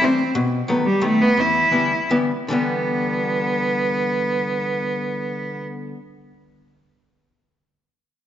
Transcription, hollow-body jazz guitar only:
0.01 E3 G3 A3 C4
0.35 B2
0.68 D#3 F#3 A3 B3
1.01 D#3 F#3 A3 B3
1.37 E2
1.71 D3 E3 G3 B3
2.10 D3 E3 G3 B3
2.48 D3 E3 G3
2.52 B3

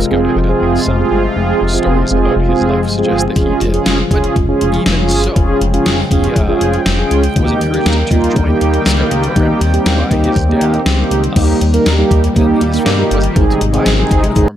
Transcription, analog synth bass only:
0.11 F1
0.36 F1
0.61 F1
0.86 F1
1.11 G1
1.36 F1
1.61 F1
1.86 F1
2.11 F1
2.36 F1
2.61 F1
2.86 G1
3.11 G1
3.36 F1
3.61 F1
3.86 F1
4.11 F1
4.36 F1
4.61 F1
4.86 F1
5.11 G1
5.36 F1
5.61 F1
5.86 F1
6.11 F1
6.36 F1
6.61 F1
6.86 F1
7.11 C#2
7.36 D#2
7.61 D#2
7.86 D#2
8.11 D#2
8.36 D#2
8.61 D#2
8.86 C#2
9.11 C#2
9.36 D#2
9.61 D#2
9.86 D#2
10.11 D#2
10.36 D#2
10.61 D#2
10.86 C#2
11.11 C#2
11.36 D#2
11.61 D#2
11.86 D#2
12.11 D#2
12.36 D#2
12.61 D#2
12.86 G2
13.11 G1
13.36 G#1
13.61 G#1
13.86 G#1
14.11 G#1
14.36 G#1

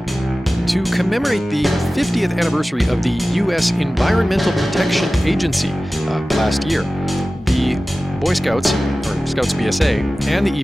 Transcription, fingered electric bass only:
0.07 C2
0.46 A#1
0.84 A#1
1.22 G#2
1.62 F1
2.02 A#1
2.81 A#1
3.19 A#1
3.59 A#1
3.97 F2
4.35 G#1
4.74 A#1
5.14 F#1
5.53 F#1
5.92 D#2
6.31 C#2
6.69 F#1
7.48 F#1
7.88 F#1
8.27 F#1
8.66 C#2
9.04 D#1
9.42 F#1
9.82 C#2
10.19 C#2

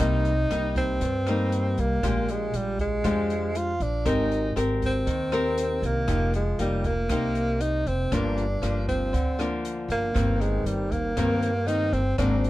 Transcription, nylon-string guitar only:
0.00 C3 G3 A#3 D#4
0.50 G3 A#3 D#4
1.02 G2
1.28 G3 A#3 D#4
2.03 A#2 G#3 D4 G4
3.05 F3 G#3 D4 G4
4.05 G#3 C4 G4 A#4
4.56 C4 G4 A#4
5.07 D#3
5.32 C4 G4 A#4
6.07 F3 A#3 D#4 G4
6.59 A#3 D#4 G4
7.11 C3 A#3 D#4 G4
8.12 G2 F3 A#3 D4
8.62 F3 A#3 D4
9.13 D3
9.39 F3 A#3 D4
10.14 G2 D#3 A#3 C4
11.17 G2 D#3 A#3 C4
11.67 D#3 A#3 C4
12.18 G#2 D#3 A#3 C4

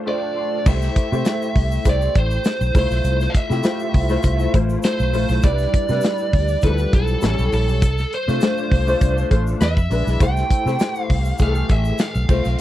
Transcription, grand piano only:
Already playing: A3 D4 F4 C5 F5
0.06 A3 D4 F4 C5 G5
0.22 A5
0.36 C6
0.66 A3 E4 G4 C5
1.12 A3 E4 G4 C5
1.85 A3 E4 G4 C5
2.74 A3 E4 F4 C5
3.49 A3 E4 F4 G4
3.63 A3 E4 F4 C5
4.09 A3 E4 F4 C5
4.53 A3 E4 F4 C5
5.13 A3 E4 F4 C5
5.43 G3 D4 E4 B4
5.89 G3 D4 E4 B4
6.62 F3 D4 E4 A4
6.69 G3
7.21 G3 C#4 E4 A4
8.27 A3 D4 F4 C5
8.41 A3 D4 F4 C5
8.87 A3 D4 F4 C5
9.30 A3 D4 F4 C5
9.90 G#3 D4 E4 B4
10.20 A3 E4 G4 C5
10.66 A3 E4 G4 C5
11.39 E3 A3 G4 G#4
11.47 A4
12.28 A3 C4 F4 C5

